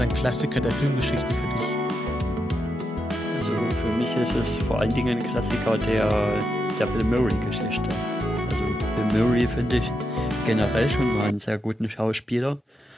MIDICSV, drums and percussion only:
0, 0, Header, 1, 2, 480
1, 0, Start_track
1, 0, Tempo, 600000
1, 83, Time_signature, 4, 2, 24, 8
1, 9042, End_track
2, 0, Start_track
2, 0, Title_t, "Drums"
2, 82, Note_on_c, 9, 36, 109
2, 82, Note_on_c, 9, 42, 88
2, 162, Note_off_c, 9, 36, 0
2, 162, Note_off_c, 9, 42, 0
2, 323, Note_on_c, 9, 42, 72
2, 403, Note_off_c, 9, 42, 0
2, 564, Note_on_c, 9, 42, 89
2, 566, Note_on_c, 9, 38, 102
2, 644, Note_off_c, 9, 42, 0
2, 646, Note_off_c, 9, 38, 0
2, 803, Note_on_c, 9, 42, 67
2, 883, Note_off_c, 9, 42, 0
2, 1044, Note_on_c, 9, 36, 93
2, 1044, Note_on_c, 9, 42, 101
2, 1124, Note_off_c, 9, 36, 0
2, 1124, Note_off_c, 9, 42, 0
2, 1282, Note_on_c, 9, 42, 68
2, 1362, Note_off_c, 9, 42, 0
2, 1519, Note_on_c, 9, 38, 115
2, 1522, Note_on_c, 9, 42, 102
2, 1599, Note_off_c, 9, 38, 0
2, 1602, Note_off_c, 9, 42, 0
2, 1759, Note_on_c, 9, 42, 64
2, 1762, Note_on_c, 9, 36, 89
2, 1839, Note_off_c, 9, 42, 0
2, 1842, Note_off_c, 9, 36, 0
2, 2001, Note_on_c, 9, 42, 90
2, 2002, Note_on_c, 9, 36, 100
2, 2081, Note_off_c, 9, 42, 0
2, 2082, Note_off_c, 9, 36, 0
2, 2242, Note_on_c, 9, 42, 70
2, 2322, Note_off_c, 9, 42, 0
2, 2481, Note_on_c, 9, 42, 93
2, 2484, Note_on_c, 9, 38, 103
2, 2561, Note_off_c, 9, 42, 0
2, 2564, Note_off_c, 9, 38, 0
2, 2723, Note_on_c, 9, 42, 69
2, 2803, Note_off_c, 9, 42, 0
2, 2964, Note_on_c, 9, 36, 94
2, 2965, Note_on_c, 9, 42, 101
2, 3044, Note_off_c, 9, 36, 0
2, 3045, Note_off_c, 9, 42, 0
2, 3203, Note_on_c, 9, 42, 71
2, 3283, Note_off_c, 9, 42, 0
2, 3440, Note_on_c, 9, 38, 112
2, 3442, Note_on_c, 9, 42, 99
2, 3520, Note_off_c, 9, 38, 0
2, 3522, Note_off_c, 9, 42, 0
2, 3681, Note_on_c, 9, 42, 69
2, 3683, Note_on_c, 9, 36, 96
2, 3761, Note_off_c, 9, 42, 0
2, 3763, Note_off_c, 9, 36, 0
2, 3922, Note_on_c, 9, 42, 90
2, 4002, Note_off_c, 9, 42, 0
2, 4161, Note_on_c, 9, 42, 70
2, 4241, Note_off_c, 9, 42, 0
2, 4401, Note_on_c, 9, 42, 91
2, 4403, Note_on_c, 9, 38, 101
2, 4481, Note_off_c, 9, 42, 0
2, 4483, Note_off_c, 9, 38, 0
2, 4642, Note_on_c, 9, 42, 71
2, 4722, Note_off_c, 9, 42, 0
2, 4884, Note_on_c, 9, 36, 91
2, 4884, Note_on_c, 9, 42, 103
2, 4964, Note_off_c, 9, 36, 0
2, 4964, Note_off_c, 9, 42, 0
2, 5122, Note_on_c, 9, 42, 73
2, 5202, Note_off_c, 9, 42, 0
2, 5359, Note_on_c, 9, 38, 111
2, 5362, Note_on_c, 9, 42, 104
2, 5439, Note_off_c, 9, 38, 0
2, 5442, Note_off_c, 9, 42, 0
2, 5600, Note_on_c, 9, 42, 68
2, 5602, Note_on_c, 9, 36, 85
2, 5680, Note_off_c, 9, 42, 0
2, 5682, Note_off_c, 9, 36, 0
2, 5841, Note_on_c, 9, 42, 89
2, 5842, Note_on_c, 9, 36, 108
2, 5921, Note_off_c, 9, 42, 0
2, 5922, Note_off_c, 9, 36, 0
2, 6082, Note_on_c, 9, 42, 71
2, 6162, Note_off_c, 9, 42, 0
2, 6322, Note_on_c, 9, 42, 95
2, 6324, Note_on_c, 9, 38, 101
2, 6402, Note_off_c, 9, 42, 0
2, 6404, Note_off_c, 9, 38, 0
2, 6562, Note_on_c, 9, 42, 73
2, 6642, Note_off_c, 9, 42, 0
2, 6696, Note_on_c, 9, 42, 50
2, 6776, Note_off_c, 9, 42, 0
2, 6804, Note_on_c, 9, 36, 92
2, 6806, Note_on_c, 9, 42, 104
2, 6884, Note_off_c, 9, 36, 0
2, 6886, Note_off_c, 9, 42, 0
2, 7041, Note_on_c, 9, 36, 89
2, 7044, Note_on_c, 9, 42, 69
2, 7121, Note_off_c, 9, 36, 0
2, 7124, Note_off_c, 9, 42, 0
2, 7281, Note_on_c, 9, 38, 112
2, 7284, Note_on_c, 9, 42, 100
2, 7361, Note_off_c, 9, 38, 0
2, 7364, Note_off_c, 9, 42, 0
2, 7522, Note_on_c, 9, 46, 68
2, 7523, Note_on_c, 9, 36, 90
2, 7602, Note_off_c, 9, 46, 0
2, 7603, Note_off_c, 9, 36, 0
2, 7763, Note_on_c, 9, 36, 103
2, 7763, Note_on_c, 9, 42, 88
2, 7843, Note_off_c, 9, 36, 0
2, 7843, Note_off_c, 9, 42, 0
2, 8003, Note_on_c, 9, 42, 73
2, 8083, Note_off_c, 9, 42, 0
2, 8244, Note_on_c, 9, 42, 93
2, 8246, Note_on_c, 9, 38, 102
2, 8324, Note_off_c, 9, 42, 0
2, 8326, Note_off_c, 9, 38, 0
2, 8483, Note_on_c, 9, 42, 73
2, 8563, Note_off_c, 9, 42, 0
2, 8725, Note_on_c, 9, 36, 89
2, 8726, Note_on_c, 9, 42, 109
2, 8805, Note_off_c, 9, 36, 0
2, 8806, Note_off_c, 9, 42, 0
2, 8965, Note_on_c, 9, 42, 72
2, 9042, Note_off_c, 9, 42, 0
2, 9042, End_track
0, 0, End_of_file